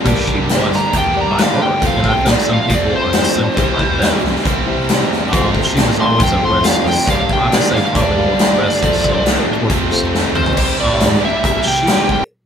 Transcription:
<<
  \new Staff \with { instrumentName = "Lead electric guitar" } { \time 4/4 \key f \major \tempo 4 = 137 r4. bes''8 g''8 bes''8 f''8 g''8 | f''8 g''8 d''8 f''8 d''8 c''4.~ | c''4. r2 r8 | r4. c'''8 g''8 c'''8 f''8 g''8 |
f''8 g''8 d''8 f''8 d''8 d''4.~ | d''4. r2 c''8~ | c''8 d''4 e''8 e''8 g''4 g''8 | }
  \new Staff \with { instrumentName = "Reed electric piano" } { \time 4/4 \key f \major <g' bes' d''>4. r4 <g' bes' d''>4 r8 | <f' a' c''>4. r4 <f' a' c''>4 r8 | <e' g' c''>4. r4 <e' g' c''>4 r8 | <f' a' c''>4. r4 <f' a' c''>4 r8 |
<g' bes' d''>4. r4 <g' bes' f''>4 r8 | <f' a' c''>4. r4 <f' a' c''>4 r8 | r1 | }
  \new Staff \with { instrumentName = "Distorted electric guitar" } { \time 4/4 \key f \major <g bes d' g'>2 <g bes d' g'>2 | <f a c' f'>2 <f a c' f'>2 | <c e g c' e'>2 <c e g c' e'>2 | <f a c' f'>2 <f a c' f'>2 |
<g, d g bes d'>2 <g, d g bes d'>2 | <f, c f a c'>2 <f, c f a c'>2 | <c g c' e' g'>4. <c g c' e' g'>2~ <c g c' e' g'>8 | }
  \new Staff \with { instrumentName = "Overdriven electric guitar" } { \clef bass \time 4/4 \key f \major <g, d g bes d' g'>2 <g, d g bes d' g'>2 | <f, c f a c' f'>2 <f, c f a c' f'>2 | <c e g c' e'>2 <c e g c' e'>2 | <f, c f a c' f'>2 <f, c f a c' f'>2 |
<g, d g bes d' g'>2 <g, d g bes d' g'>2 | <f, c f a c' f'>2 <f, c f a c' f'>2 | <c e g e' g'>4. <c e g e' g'>4. <c e g e' g'>4 | }
  \new Staff \with { instrumentName = "Picked electric bass" } { \clef bass \time 4/4 \key f \major g,8 r16 c8 r16 g,16 r16 e,8. g8. g,8 | f,8 r16 c,8 r16 a,8 f,8 r16 f,8 r16 g,16 r16 | c,8 r16 e,8 r16 c,16 r16 a,,8. c8. e,8 | f,8 r16 c,8 r16 a,8 f,8 r16 f,8 r16 f,16 r16 |
g,8 r16 c8 r16 g,16 r16 e,8. g8. g,8 | f,8 r16 c,8 r16 a,8 f,8 r16 f,8 r16 f,16 r16 | c,8. c,8 g,8 r16 g,16 r16 c8. c,8 r16 | }
  \new DrumStaff \with { instrumentName = "Drums" } \drummode { \time 4/4 <hh bd>8 bd8 <hh sn>8 sn8 <hh bd>4 <hh sn>4 | <hh bd>8 bd8 <hh sn>4 <hh bd>4 <hh sn>4 | <hh bd>8 bd8 <hh sn>8 sn16 sn16 <hh bd>4 <hh sn>8 sn8 | <hh bd>8 bd8 <hh sn>4 <hh bd>4 <hh sn>8 sn8 |
<hh bd>8 bd8 <hh sn>8 sn8 <hh bd>4 <hh sn>4 | <hh bd>8 bd8 <hh sn>4 <hh bd>4 sn8 toml16 tomfh16 | <cymc bd>4 <hh sn>16 sn8. <hh bd>4 <hh sn>8 bd8 | }
>>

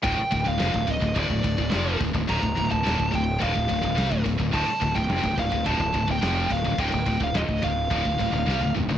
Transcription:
<<
  \new Staff \with { instrumentName = "Lead electric guitar" } { \time 4/4 \key d \phrygian \tempo 4 = 107 g''8. f''8. ees''8 d''4. r8 | bes''8. a''8. g''8 f''4. r8 | a''8. g''8. f''8 a''8. g''8. f''8 | g''8. f''16 ees''8 f''2 r8 | }
  \new Staff \with { instrumentName = "Distorted electric guitar" } { \clef bass \time 4/4 \key d \phrygian <d, a,>16 r16 <d, a,>16 <d, a,>16 <f, c>16 <d, a,>16 <d, a,>16 <d, a,>16 <d, a,>16 <d, a,>16 <d, a,>16 <d, a,>16 <f, c f>8 <d, a,>16 <d, a,>16 | <d, a,>16 <d, a,>16 <d, a,>16 <d, a,>16 <ees, bes,>16 <d, a,>16 <d, a,>8 <d, a,>16 <d, a,>16 <d, a,>16 <d, a,>16 <c g>16 <d, a,>16 <d, a,>16 <d, a,>16 | <d, a,>16 r16 <d, a,>16 <d, a,>16 <f, c>16 <d, a,>16 <d, a,>16 <d, a,>16 <d, a,>16 <d, a,>16 <d, a,>16 <d, a,>16 <f, c f>8 <d, a,>16 <d, a,>16 | <d, a,>16 <d, a,>16 <d, a,>16 <d, a,>16 <ees, bes,>16 <d, a,>16 <d, a,>8 <d, a,>16 <d, a,>16 <d, a,>16 <d, a,>16 <c g>16 <d, a,>16 <d, a,>16 <d, a,>16 | }
  \new Staff \with { instrumentName = "Distorted electric guitar" } { \clef bass \time 4/4 \key d \phrygian <d, a,>16 r16 <d, a,>16 <d, a,>16 <f, c>16 <d, a,>16 <d, a,>16 <d, a,>16 <d, a,>16 <d, a,>16 <d, a,>16 <d, a,>16 <f, c f>8 <d, a,>16 <d, a,>16 | <d, a,>16 <d, a,>16 <d, a,>16 <d, a,>16 <ees, bes,>16 <d, a,>16 <d, a,>8 <d, a,>16 <d, a,>16 <d, a,>16 <d, a,>16 <c g>16 <d, a,>16 <d, a,>16 <d, a,>16 | <d, a,>16 r16 <d, a,>16 <d, a,>16 <f, c>16 <d, a,>16 <d, a,>16 <d, a,>16 <d, a,>16 <d, a,>16 <d, a,>16 <d, a,>16 <f, c f>8 <d, a,>16 <d, a,>16 | <d, a,>16 <d, a,>16 <d, a,>16 <d, a,>16 <ees, bes,>16 <d, a,>16 <d, a,>8 <d, a,>16 <d, a,>16 <d, a,>16 <d, a,>16 <c g>16 <d, a,>16 <d, a,>16 <d, a,>16 | }
  \new Staff \with { instrumentName = "Fingered electric bass" } { \clef bass \time 4/4 \key d \phrygian d,,16 r16 d,,16 d,,16 f,,16 d,,16 d,,16 d,,16 d,,16 d,,16 d,,16 d,,16 f,,8 d,,16 d,,16 | d,,16 d,,16 d,,16 d,,16 ees,,16 d,,16 d,,8 d,,16 d,,16 d,,16 d,,16 c,16 d,,16 d,,16 d,,16 | d,,16 r16 d,,16 d,,16 f,,16 d,,16 d,,16 d,,16 d,,16 d,,16 d,,16 d,,16 f,,8 d,,16 d,,16 | d,,16 d,,16 d,,16 d,,16 ees,,16 d,,16 d,,8 d,,16 d,,16 d,,16 d,,16 c,16 d,,16 d,,16 d,,16 | }
  \new DrumStaff \with { instrumentName = "Drums" } \drummode { \time 4/4 <bd cymr>8 <bd cymr>16 bd16 <cymr sn>16 bd16 <bd cymr>16 bd16 <bd cymr>16 bd16 <bd cymr>16 bd16 <cymr sn>8 <bd cymr>16 bd16 | <bd cymr>16 bd16 <bd cymr>16 bd16 <cymr sn>16 bd16 <bd cymr>8 <bd cymr>16 bd16 <bd cymr>16 bd16 <cymr sn>16 bd16 <bd cymr sn>16 bd16 | <cymc bd>8 <bd cymr>16 bd16 <cymr sn>16 bd16 <bd cymr>16 bd16 <bd cymr>16 bd16 <bd cymr>16 bd16 <cymr sn>8 <bd cymr sn>16 bd16 | <bd cymr>16 bd16 <bd cymr>16 bd16 <cymr sn>16 bd16 <bd cymr>8 <bd cymr>16 bd16 <bd cymr>8 sn16 tommh16 toml16 tomfh16 | }
>>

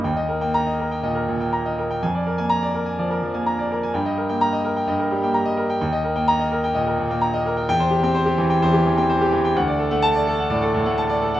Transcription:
<<
  \new Staff \with { instrumentName = "Grand piano" } { \time 4/4 \key ees \major \tempo 4 = 127 << { r4 bes''8 r2 r8 | r4 bes''8 r2 r8 | r4 bes''8 r2 r8 | r4 bes''8 r2 r8 |
\key c \lydian g''8 r2. r8 | r4 a''8 r2 r8 | } \\ { g''16 ees''16 bes'16 g''8 ees''16 bes'16 g''16 ees''16 bes'16 bes,16 g''16 bes''16 ees''16 bes'16 g''16 | aes''16 d''16 bes'16 aes''8 d''16 bes'16 aes''16 d''16 bes'16 f16 aes''16 bes''16 d''16 bes'16 aes''16 | g''16 ees''16 bes'16 g''8 ees''16 bes'16 g''16 ees''16 bes'16 g16 g''16 bes''16 ees''16 bes'16 g''16 | g''16 ees''16 bes'16 g''8 ees''16 bes'16 g''16 ees''16 bes'16 bes,16 g''16 bes''16 ees''16 bes'16 g''16 |
r16 c''16 g'16 g''16 c''16 g'16 e16 g''16 c''16 g'16 e16 g''16 c''16 g'16 e16 g''16 | fis''16 d''16 a'16 fis''8 d''16 a'16 fis''16 d''16 a'16 a,16 fis''16 a''16 d''16 a'16 fis''16 | } >> }
  \new Staff \with { instrumentName = "Grand piano" } { \clef bass \time 4/4 \key ees \major ees,8. bes8 r8. bes,8 r16 bes8 r8. | f,8. bes8 r8. f8 r16 bes8 r8. | g,8. bes8 r8. g,8. bes8 r8. | ees,8. bes8 r8. bes,8 r16 bes8 r8. |
\key c \lydian e,8. c'8 r8. e,8. c'8 r8. | d,8. a8 r8. a,8 r16 a8 r8. | }
>>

